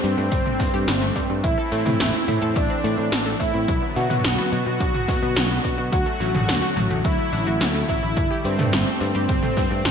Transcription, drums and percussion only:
0.04 open hi-hat
0.32 kick, closed hi-hat
0.46 mid tom
0.60 kick, snare, open hi-hat
0.88 snare, closed hi-hat
1.16 kick, open hi-hat
1.44 kick, closed hi-hat
1.72 open hi-hat
1.86 mid tom
2.00 snare, closed hi-hat
2.28 mid tom, open hi-hat
2.56 kick, closed hi-hat
2.84 open hi-hat
3.12 snare, closed hi-hat
3.40 kick, open hi-hat
3.68 kick, closed hi-hat
3.96 open hi-hat
4.10 mid tom
4.24 snare, closed hi-hat
4.53 open hi-hat
4.80 kick, closed hi-hat
4.95 mid tom
5.08 kick, snare, open hi-hat
5.37 snare, closed hi-hat
5.65 kick, open hi-hat
5.93 kick, closed hi-hat
6.21 open hi-hat
6.35 mid tom
6.49 snare, closed hi-hat
6.77 mid tom, open hi-hat
7.05 kick, closed hi-hat
7.33 open hi-hat
7.61 snare, closed hi-hat
7.89 kick, open hi-hat
8.17 kick, closed hi-hat
8.45 open hi-hat
8.59 mid tom
8.73 snare, closed hi-hat
9.01 open hi-hat
9.29 kick, closed hi-hat
9.43 mid tom
9.57 kick, snare, open hi-hat
9.85 snare, closed hi-hat

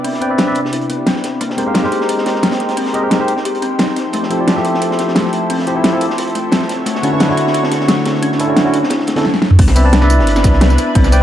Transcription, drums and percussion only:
0.05 closed hi-hat, open hi-hat
0.13 snare
0.22 closed hi-hat
0.38 snare, closed hi-hat
0.55 closed hi-hat
0.65 snare
0.73 closed hi-hat
0.81 closed hi-hat
0.90 closed hi-hat
1.06 snare, closed hi-hat
1.16 snare
1.24 snare, closed hi-hat
1.41 closed hi-hat
1.50 snare
1.58 closed hi-hat
1.74 snare, closed hi-hat
1.83 snare
1.92 closed hi-hat
2.01 snare
2.09 closed hi-hat
2.18 snare
2.26 snare, closed hi-hat
2.35 snare
2.43 snare, closed hi-hat
2.52 snare, closed hi-hat
2.60 snare, closed hi-hat
2.69 snare, closed hi-hat
2.77 closed hi-hat, open hi-hat
2.86 snare
2.94 closed hi-hat
3.11 snare, closed hi-hat
3.28 closed hi-hat
3.37 snare
3.45 closed hi-hat
3.55 closed hi-hat
3.62 closed hi-hat
3.79 snare, closed hi-hat
3.88 snare
3.96 snare, closed hi-hat
4.13 closed hi-hat
4.23 snare
4.30 closed hi-hat
4.48 snare, closed hi-hat
4.57 snare
4.65 closed hi-hat
4.74 snare
4.82 closed hi-hat
4.91 snare
4.99 snare, closed hi-hat
5.08 snare
5.15 snare, closed hi-hat
5.25 snare
5.33 closed hi-hat
5.50 closed hi-hat, open hi-hat
5.59 snare
5.67 closed hi-hat
5.84 snare, closed hi-hat
6.01 closed hi-hat
6.10 snare
6.18 closed hi-hat
6.27 closed hi-hat
6.35 closed hi-hat
6.52 snare, closed hi-hat
6.62 snare
6.69 snare, closed hi-hat
6.86 closed hi-hat
6.95 snare
7.03 closed hi-hat
7.20 snare, closed hi-hat
7.29 snare
7.37 closed hi-hat
7.47 snare
7.54 closed hi-hat
7.63 snare
7.71 snare, closed hi-hat
7.81 snare
7.88 snare, closed hi-hat
7.98 snare
8.05 snare, closed hi-hat
8.15 snare
8.22 closed hi-hat
8.32 snare
8.40 closed hi-hat
8.56 snare, closed hi-hat
8.74 closed hi-hat
8.83 snare
8.90 snare, closed hi-hat
9.00 snare
9.07 snare, closed hi-hat
9.16 snare, closed hi-hat
9.25 snare
9.34 snare
9.42 snare
9.51 mid tom
9.59 kick, closed hi-hat, crash
9.68 snare, tambourine
9.76 closed hi-hat, tambourine
9.93 snare, closed hi-hat
10.02 snare
10.10 closed hi-hat, tambourine
10.19 snare
10.27 closed hi-hat
10.36 snare, tambourine
10.44 kick, snare, closed hi-hat, tambourine
10.53 snare
10.61 snare, closed hi-hat
10.70 snare, tambourine
10.78 closed hi-hat, tambourine
10.95 kick, closed hi-hat, open hi-hat
11.04 snare, tambourine
11.12 closed hi-hat, tambourine

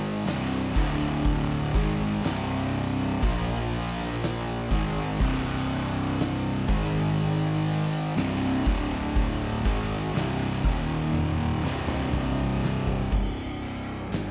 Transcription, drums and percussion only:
0.26 snare, open hi-hat
0.76 kick, open hi-hat
1.25 kick, open hi-hat
1.74 kick, open hi-hat
2.24 snare, open hi-hat
2.73 open hi-hat
3.23 kick, open hi-hat
3.72 open hi-hat
4.00 snare
4.22 snare, open hi-hat
4.71 kick, open hi-hat
5.20 kick, crash
5.70 open hi-hat
6.19 snare, open hi-hat
6.69 kick, open hi-hat
7.17 open hi-hat
7.67 open hi-hat
8.16 snare, open hi-hat
8.66 kick, open hi-hat
9.16 kick, open hi-hat
9.65 kick, open hi-hat
10.15 snare, open hi-hat
10.64 kick, open hi-hat
11.13 high tom
11.66 snare
11.88 mid tom
12.13 mid tom
12.65 snare
12.87 floor tom
13.12 kick, crash
13.63 ride
14.12 snare, ride

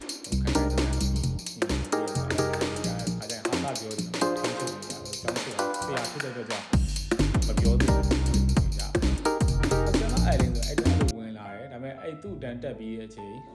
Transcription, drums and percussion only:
0.01 closed hi-hat
0.09 closed hi-hat, tambourine
0.24 closed hi-hat, tambourine
0.32 closed hi-hat, tambourine
0.47 snare, tambourine
0.55 closed hi-hat, tambourine
0.70 tambourine
0.78 snare, tambourine
0.93 closed hi-hat, tambourine
1.01 closed hi-hat, tambourine
1.16 closed hi-hat, tambourine
1.24 closed hi-hat, tambourine
1.39 tambourine
1.46 closed hi-hat, tambourine
1.62 finger snap, closed hi-hat, tambourine, high bongo
1.69 snare, tambourine
1.85 closed hi-hat
1.92 closed hi-hat, tambourine
2.08 closed hi-hat, tambourine
2.15 closed hi-hat, tambourine
2.30 finger snap, snare, tambourine
2.38 closed hi-hat, tambourine
2.53 finger snap, tambourine
2.61 snare, tambourine
2.76 closed hi-hat, tambourine
2.84 closed hi-hat, tambourine
2.99 closed hi-hat, tambourine
3.07 closed hi-hat, tambourine
3.22 tambourine
3.30 closed hi-hat, tambourine
3.45 finger snap, closed hi-hat, tambourine, high bongo
3.53 snare, tambourine
3.68 closed hi-hat
3.75 closed hi-hat, tambourine
3.91 closed hi-hat, tambourine
3.98 closed hi-hat, tambourine
4.14 snare, tambourine
4.21 closed hi-hat, tambourine
4.37 tambourine
4.44 snare, tambourine
4.60 closed hi-hat, tambourine
4.67 closed hi-hat, tambourine
4.82 closed hi-hat, tambourine
4.90 closed hi-hat, tambourine
5.05 tambourine
5.13 closed hi-hat, tambourine
5.28 finger snap, closed hi-hat, tambourine, high bongo
5.36 snare, tambourine
5.51 closed hi-hat
5.59 closed hi-hat, tambourine
5.74 closed hi-hat, tambourine
5.82 closed hi-hat, tambourine
5.97 finger snap, snare, tambourine
6.04 closed hi-hat, tambourine
6.20 finger snap, tambourine
6.50 snare
6.73 kick, closed hi-hat, crash, tambourine
6.89 tambourine
6.96 closed hi-hat, tambourine
7.11 finger snap, closed hi-hat, tambourine, high bongo
7.19 snare, tambourine
7.34 kick, closed hi-hat
7.42 closed hi-hat, tambourine
7.57 kick, closed hi-hat, tambourine
7.65 closed hi-hat, tambourine
7.80 finger snap, snare, tambourine
7.88 kick, closed hi-hat, tambourine
8.03 tambourine
8.11 snare, tambourine
8.26 closed hi-hat, tambourine
8.34 closed hi-hat, tambourine
8.49 closed hi-hat, tambourine
8.57 kick, closed hi-hat, tambourine
8.72 tambourine
8.80 closed hi-hat, tambourine
8.95 finger snap, kick, closed hi-hat, tambourine, high bongo
9.02 snare, tambourine
9.18 closed hi-hat
9.25 closed hi-hat, tambourine
9.40 kick, closed hi-hat, tambourine
9.48 closed hi-hat, tambourine
9.63 finger snap, snare, tambourine
9.71 closed hi-hat, tambourine
9.86 tambourine
9.94 snare, tambourine
10.09 closed hi-hat, tambourine
10.17 closed hi-hat, tambourine
10.32 closed hi-hat, tambourine
10.40 kick, closed hi-hat, tambourine
10.55 tambourine
10.63 closed hi-hat, tambourine
10.78 finger snap, closed hi-hat, tambourine, high bongo
10.85 snare, tambourine
11.01 kick, closed hi-hat

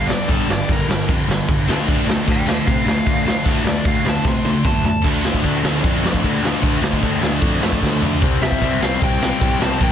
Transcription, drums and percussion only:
0.10 snare
0.29 kick, crash
0.50 snare
0.69 kick, crash
0.91 snare
1.09 kick, crash
1.31 snare
1.49 kick, crash
1.70 snare
1.88 kick, crash
2.10 snare
2.28 kick, crash
2.49 snare
2.67 kick, crash
2.88 snare
3.07 kick, crash
3.28 snare
3.45 kick, crash
3.67 snare
3.85 kick, crash
4.06 snare
4.25 kick, snare
4.45 high tom
4.65 kick, mid tom
4.84 floor tom
5.04 kick, crash
5.25 snare
5.34 kick
5.43 kick, crash
5.65 snare
5.84 kick, crash
6.06 snare
6.14 kick
6.24 kick, crash
6.45 snare
6.63 kick, crash
6.84 snare
6.93 kick
7.03 kick, crash
7.23 snare
7.42 kick, crash
7.63 snare
7.72 kick
7.82 kick, snare
8.02 floor tom
8.22 kick, crash
8.43 snare
8.52 kick
8.61 kick, crash
8.83 snare
9.02 kick, crash
9.23 snare
9.41 kick, crash
9.62 snare
9.81 kick, crash

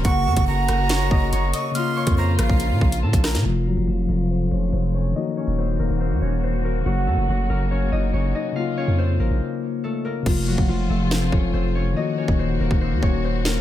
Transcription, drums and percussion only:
0.05 kick, closed hi-hat
0.37 kick, closed hi-hat
0.69 cross-stick, closed hi-hat
0.89 snare, closed hi-hat
1.11 kick
1.33 closed hi-hat
1.54 closed hi-hat
1.75 closed hi-hat
2.07 kick, closed hi-hat
2.39 cross-stick, closed hi-hat
2.50 kick
2.60 closed hi-hat
2.81 kick
2.92 closed hi-hat
3.13 kick, closed hi-hat
3.24 cross-stick, snare, open hi-hat
3.35 snare, closed hi-hat
10.26 kick, crash
10.58 kick
11.11 snare
11.32 kick
12.28 kick
12.71 kick
13.03 kick
13.45 snare

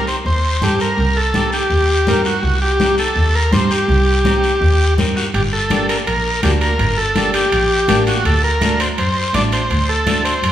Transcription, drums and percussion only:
0.07 short guiro
0.26 high conga, long guiro
0.62 high conga, short guiro
0.80 short guiro
0.98 high conga, long guiro
1.34 high conga, short guiro
1.52 short guiro
1.71 high conga, long guiro
2.07 high conga, short guiro
2.25 short guiro
2.43 high conga, long guiro
2.80 high conga, short guiro
2.98 short guiro
3.16 high conga, long guiro
3.52 high conga, short guiro
3.71 short guiro
3.89 high conga, long guiro
4.25 high conga, short guiro
4.44 short guiro
4.62 high conga, long guiro
4.98 high conga, short guiro
5.17 short guiro
5.34 high conga, high timbale, long guiro
5.70 high conga, high timbale, short guiro
5.89 high timbale, short guiro
6.07 high conga, high timbale, long guiro
6.43 high conga, high timbale, short guiro
6.61 high timbale, short guiro
6.79 high conga, high timbale, long guiro
7.16 high conga, high timbale, short guiro
7.34 high timbale, short guiro
7.52 high conga, high timbale, long guiro
7.88 high conga, high timbale, short guiro
8.07 high timbale, short guiro
8.25 high conga, high timbale, long guiro
8.61 high conga, high timbale, short guiro
8.80 high timbale, short guiro
8.98 high conga, high timbale, long guiro
9.34 high conga, high timbale, short guiro
9.52 high timbale, short guiro
9.70 high conga, high timbale, long guiro
10.07 high conga, high timbale, short guiro
10.25 high timbale, short guiro
10.43 high conga, high timbale, long guiro

